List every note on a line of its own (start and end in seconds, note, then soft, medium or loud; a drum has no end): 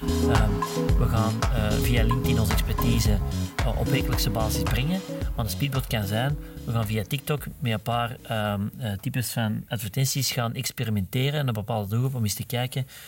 0.00 0.18 E3 medium
0.00 0.19 B3 medium
0.00 0.19 C#4 medium
0.00 0.19 G#4 loud
0.08 0.44 E2 medium
0.08 open hi-hat loud
0.22 0.31 E3 medium
0.22 0.31 B3 medium
0.22 0.31 C#4 medium
0.22 0.31 G#4 loud
0.22 closed hi-hat medium
0.35 kick loud
0.35 clap loud
0.35 closed hi-hat medium
0.49 0.58 E3 medium
0.49 0.58 B3 medium
0.49 0.58 C#4 medium
0.49 0.58 G#4 medium
0.62 open hi-hat loud
0.62 high woodblock medium
0.75 0.85 E3 medium
0.75 0.85 B3 medium
0.75 0.85 C#4 medium
0.75 0.85 B4 medium
0.75 closed hi-hat medium
0.89 1.00 E2 medium
0.89 kick loud
0.89 closed hi-hat medium
1.03 1.13 E2 medium
1.16 1.27 G#2 medium
1.16 open hi-hat medium
1.30 closed hi-hat medium
1.43 kick loud
1.43 clap loud
1.43 closed hi-hat medium
1.57 1.67 E2 medium
1.70 1.81 E1 medium
1.70 1.94 E3 medium
1.70 1.94 B3 medium
1.70 1.94 C#4 medium
1.70 1.94 G#4 medium
1.70 open hi-hat loud
1.84 kick medium
1.84 closed hi-hat medium
1.97 2.21 E3 medium
1.97 2.22 B3 medium
1.97 2.22 C#4 medium
1.97 2.22 G#4 medium
1.97 kick loud
1.97 closed hi-hat medium
2.11 high woodblock medium
2.24 2.60 E2 medium
2.24 2.34 E3 medium
2.24 2.34 B3 medium
2.24 2.34 C#4 medium
2.24 2.34 G#4 loud
2.24 open hi-hat loud
2.38 closed hi-hat medium
2.51 kick loud
2.51 clap loud
2.51 closed hi-hat medium
2.65 2.75 E1 medium
2.78 2.89 E1 medium
2.78 2.94 E3 medium
2.78 2.94 B3 medium
2.78 2.94 C#4 medium
2.78 2.94 G#4 medium
2.78 open hi-hat loud
2.78 high woodblock medium
2.92 3.02 B1 loud
2.92 closed hi-hat medium
3.04 3.16 C#2 medium
3.04 kick loud
3.04 closed hi-hat medium
3.19 3.29 C#2 medium
3.31 3.43 F#2 medium
3.31 open hi-hat medium
3.46 closed hi-hat medium
3.59 kick loud
3.59 clap loud
3.59 closed hi-hat medium
3.73 3.83 C#2 medium
3.85 3.97 C#3 medium
3.85 4.51 E3 medium
3.85 4.51 C#4 medium
3.85 4.51 D#4 medium
3.85 4.52 B4 loud
3.85 open hi-hat loud
4.01 kick medium
4.01 closed hi-hat medium
4.12 kick loud
4.12 clap medium
4.12 closed hi-hat medium
4.40 4.76 C#2 medium
4.40 open hi-hat loud
4.54 4.63 E3 medium
4.54 4.63 C#4 medium
4.54 4.63 D#4 medium
4.54 4.64 B4 medium
4.54 closed hi-hat medium
4.67 kick loud
4.67 clap loud
4.67 closed hi-hat medium
4.81 4.90 E3 medium
4.81 4.90 C#4 medium
4.81 4.91 D#4 medium
4.81 4.91 B4 medium
4.94 open hi-hat medium
5.08 5.17 E3 medium
5.08 5.17 C#4 medium
5.08 5.18 D#4 medium
5.08 5.18 C#5 medium
5.08 closed hi-hat medium
5.21 5.32 C#2 medium
5.21 kick loud
5.21 closed hi-hat medium
5.36 5.45 C#2 medium
5.48 5.59 F#2 medium
5.48 open hi-hat loud
5.63 closed hi-hat medium
5.75 kick loud
5.75 clap loud
5.75 closed hi-hat medium
5.90 5.99 C#2 medium
6.02 6.13 C#3 medium
6.02 6.26 E3 medium
6.02 6.26 C#4 medium
6.02 6.27 D#4 medium
6.02 6.27 B4 medium
6.02 open hi-hat loud
6.17 closed hi-hat medium
6.29 7.36 E3 medium
6.29 7.36 C#4 medium
6.29 7.36 D#4 medium
6.29 7.37 B4 medium
6.29 kick loud
6.29 closed hi-hat medium
6.56 6.92 C#2 medium
6.56 open hi-hat loud
6.71 closed hi-hat medium
6.83 kick loud
6.83 clap loud
6.83 closed hi-hat medium
7.11 open hi-hat loud
7.25 closed hi-hat medium
7.38 7.48 D#2 medium
7.38 kick loud
7.38 closed hi-hat medium
7.52 7.61 D#2 medium
7.65 7.75 G#2 medium
7.65 open hi-hat loud
7.79 closed hi-hat medium
7.92 kick loud
7.92 clap loud
7.92 closed hi-hat medium
8.06 8.16 D#2 medium
8.18 8.30 A#1 medium
8.18 8.83 F#3 medium
8.18 8.83 C#4 medium
8.18 8.84 D#4 medium
8.18 8.84 A#4 loud
8.18 open hi-hat medium
8.33 kick medium
8.33 closed hi-hat medium
8.46 kick loud
8.46 clap medium
8.46 closed hi-hat medium
8.73 9.09 D#2 medium
8.73 open hi-hat loud
8.87 8.96 F#3 medium
8.87 8.96 C#4 medium
8.87 8.96 D#4 medium
8.87 8.96 A#4 loud
8.87 closed hi-hat medium
8.99 kick loud
8.99 clap loud
8.99 closed hi-hat medium
9.14 9.23 F#3 medium
9.14 9.23 C#4 medium
9.14 9.23 D#4 medium
9.14 9.23 A#4 medium
9.27 open hi-hat loud
9.40 9.50 F#3 medium
9.40 9.50 C#4 medium
9.40 9.50 D#4 medium
9.40 9.50 C#5 medium
9.40 closed hi-hat medium
9.54 9.65 D#2 medium
9.54 kick loud
9.54 closed hi-hat medium
9.68 9.78 D#2 medium
9.81 9.92 G#2 medium
9.81 open hi-hat loud
9.96 closed hi-hat medium
10.08 kick loud
10.08 clap loud
10.08 closed hi-hat medium
10.22 10.32 D#2 medium
10.34 10.46 A#1 medium
10.34 10.59 F#3 medium
10.34 10.59 C#4 medium
10.34 10.59 D#4 medium
10.34 10.59 A#4 medium
10.34 open hi-hat medium
10.49 kick medium
10.49 closed hi-hat medium
10.61 10.86 F#3 medium
10.61 10.86 C#4 medium
10.61 10.87 D#4 medium
10.61 10.87 A#4 medium
10.61 kick loud
10.61 closed hi-hat medium
10.89 10.99 F#3 medium
10.89 10.99 C#4 medium
10.89 10.99 D#4 medium
10.89 10.99 A#4 medium
10.89 open hi-hat medium
11.03 11.38 C#2 medium
11.03 closed hi-hat medium
11.15 kick loud
11.15 clap loud
11.15 closed hi-hat medium
11.42 11.59 F#3 medium
11.42 11.59 C#4 medium
11.42 11.59 D#4 medium
11.42 11.59 A#4 medium
11.42 open hi-hat medium
11.57 closed hi-hat medium